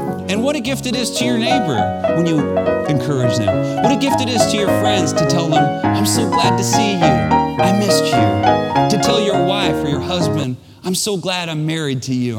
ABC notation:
X:1
M:4/4
L:1/16
Q:"Swing" 1/4=207
K:F#
V:1 name="Grand piano"
[Fcf]12 [Ac]3 [Bd]- | [K:B] [Bd]3 e [df]3 g [df]3 e [Bd]2 [GB]2 | [Ac]2 [ce]2 [Bd]2 [Fc]4- [Fc] d [Bd]3 [ce]- | [ce]3 f [eg]3 a [eg]3 f [ce]2 [Ac]2 |
[^Bd]2 [df]4 [Gd]4- [Gd] e [cf]4 | [K:C#mix] [eg]6 [gb]2 [fa]4 [eg]4 | [d=g]4 [ga]4 [dg]4 [Ad]3 [ce]- | [ce]3 f [dg]3 a [eg]3 e [Gc]3 d |
[ce]12 [Gd]2 [Ac]2 |]
V:2 name="Grand piano" clef=bass
[F,,A,]4 [F,A,C]4 C,,4 [F,A,C]4 | [K:B] [B,,D]4 [F,B,D]4 F,,4 [F,B,D]4 | [F,,A,]4 [F,A,E]4 [B,,D]4 [F,B,D]4 | [C,E]4 [E,G,C]4 G,,4 [E,G,C]4 |
[G,,^B,]4 [D,G,B,]4 [C,E]4 [E,G,C]4 | [K:C#mix] G,,4 [E,B,C]4 A,,4 [F,A,C]4 | [D,,=G,]4 [D,A,C]4 A,,4 [D,A,C]4 | [G,,B,]4 [D,G,B,]4 [C,E]4 [E,G,B,]4 |
[C,E]4 [D,,D,]4 [E,,E,]4 [G,,G,]4 |]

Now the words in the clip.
And what a gift it is to your neighbor when you encourage them. What a gift it is to your friends to tell them, I'm so glad to see you. I missed you. To tell your wife or your husband, I'm so glad I'm married to you.